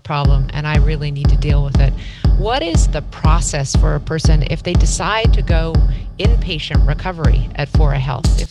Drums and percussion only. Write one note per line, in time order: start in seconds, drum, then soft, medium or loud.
0.25 kick loud
0.75 kick loud
1.25 kick loud
1.50 kick medium
1.75 kick loud
2.25 kick loud
2.75 kick loud
3.25 kick loud
3.75 kick loud
4.25 kick loud
4.75 kick loud
5.25 kick loud
5.50 kick medium
5.75 kick loud
6.25 kick loud
6.75 kick loud
7.25 kick loud
7.75 kick loud
8.25 kick loud
8.25 shaker medium
8.38 shaker soft